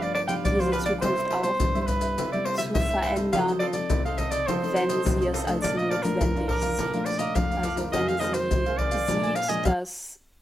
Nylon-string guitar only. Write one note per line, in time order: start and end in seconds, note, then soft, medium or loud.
0.00 0.42 G2 medium
0.00 0.25 F3 medium
0.00 0.26 B3 soft
0.00 0.26 D4 medium
0.28 0.53 F3 medium
0.28 0.53 B3 medium
0.28 0.54 D4 medium
0.44 0.99 D3 medium
0.59 0.98 F3 medium
0.59 0.98 B3 medium
0.59 0.98 D4 medium
1.02 1.57 C3 medium
1.02 1.29 G3 soft
1.02 1.29 B3 medium
1.02 1.29 E4 medium
1.43 1.68 G3 medium
1.43 1.69 B3 medium
1.43 1.69 E4 medium
1.60 2.14 G2 medium
1.75 2.28 G3 medium
1.75 2.28 B3 medium
1.75 2.28 E4 medium
2.19 2.73 C3 medium
2.33 2.71 G3 medium
2.33 2.71 B3 medium
2.33 2.71 E4 medium
2.75 3.30 G2 medium
2.75 3.14 G3 medium
2.75 3.14 B3 medium
2.75 3.14 E4 medium
3.16 3.70 C4 medium
3.16 3.70 D#4 medium
3.16 3.70 A4 medium
3.33 3.87 F3 medium
3.73 3.99 C4 medium
3.73 3.99 D#4 medium
3.73 3.99 A4 medium
3.89 4.44 C3 medium
4.05 4.58 C4 medium
4.05 4.58 D#4 medium
4.05 4.58 A4 medium
4.47 5.02 F3 medium
4.63 5.01 C4 medium
4.63 5.01 D#4 medium
4.63 5.01 A4 medium
5.04 5.59 C3 medium
5.04 5.32 C4 medium
5.04 5.32 D#4 medium
5.04 5.32 A4 medium
5.46 6.00 F3 medium
5.46 6.00 A3 medium
5.46 6.00 D4 medium
5.63 6.17 A#2 medium
6.04 6.29 F3 medium
6.04 6.29 A3 medium
6.04 6.29 D4 medium
6.20 6.75 F2 medium
6.35 6.88 F3 medium
6.35 6.88 D4 medium
6.78 7.33 A#2 medium
6.93 7.31 F3 medium
6.93 7.31 A3 medium
6.93 7.32 D4 medium
7.35 7.90 F2 medium
7.35 7.62 F3 medium
7.35 7.62 A3 medium
7.35 7.63 D4 medium
7.77 8.19 D#3 medium
7.77 8.20 G#3 medium
7.77 8.20 C4 medium
7.93 8.48 F2 medium
8.20 8.48 D#3 medium
8.20 8.48 G#3 medium
8.20 8.48 C4 medium
8.50 9.05 C3 medium
8.66 9.04 D#3 medium
8.66 9.04 G#3 medium
8.66 9.04 C4 medium
9.08 9.63 A#2 medium
9.08 9.35 F3 medium
9.08 9.35 G#3 soft
9.08 9.35 D4 medium
9.49 9.75 F3 medium
9.49 9.75 G#3 medium
9.49 9.75 D4 medium
9.66 9.75 F2 medium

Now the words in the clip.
diese Zukunft auch zu verändern, wenn sie es als notwendig sieht. Also wenn sie sieht, dass